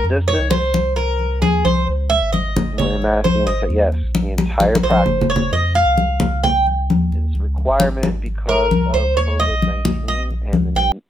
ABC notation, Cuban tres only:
X:1
M:4/4
L:1/8
Q:1/4=132
K:Fm
V:1 name="Cuban tres"
z d c2 B2 A c | z _f e2 d2 c e | z4 z c2 d | e f3 g z3 |
z4 z B2 c | d e3 e z2 g |]